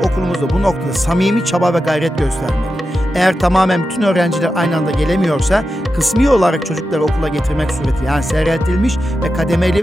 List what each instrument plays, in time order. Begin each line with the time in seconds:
Already playing: grand piano C3 A#3 D#4, ambient pad D#3 A#3 C4
0.03 grand piano C3 A#3 D#4, ambient pad F4, steel pan C5, kick
0.34 cross-stick
0.49 steel pan A#4, kick
0.95 steel pan C5, kick, cross-stick
1.11 steel pan A#4, cross-stick
1.26 steel pan A#4
1.88 cross-stick
2.18 grand piano C3 A#3 D#4, steel pan G4, kick
2.48 grand piano D#3 D4 G4, ambient pad G3 D4 G4, steel pan C5, kick
2.79 cross-stick
2.94 steel pan A#4, kick
3.40 steel pan C5, kick, cross-stick
3.56 steel pan A#4, cross-stick
3.71 steel pan A#4
4.33 steel pan C5
4.62 grand piano D#3 D4 G4, steel pan C5
4.93 grand piano D#3 D4 G4, steel pan C5, kick
5.24 cross-stick
5.39 steel pan A#4, kick
5.85 steel pan C5, kick, cross-stick
6.01 steel pan A#4, cross-stick
6.16 steel pan A#4, kick
6.62 cross-stick
6.77 cross-stick
7.07 grand piano D#3 D4 G4, steel pan G4, kick
7.38 808-style bass C2, grand piano C3 A#3 D#4, ambient pad C4, steel pan C5, kick
7.69 cross-stick
7.84 808-style bass C2, steel pan A#4, kick
8.30 steel pan C5, kick, cross-stick
8.46 steel pan A#4, cross-stick
8.61 808-style bass C2, steel pan A#4
9.07 808-style bass A#1
9.22 steel pan C5
9.52 808-style bass D2, grand piano C3 A#3 D#4, steel pan C5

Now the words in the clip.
okulumuz da bu noktada samimi çaba ve gayret göstermeli. Eğer tamamen bütün öğrenciler aynı anda gelemiyorsa kısmi olarak çocukları okula getirmek suretiyle yani seyretilmiş ve kademeli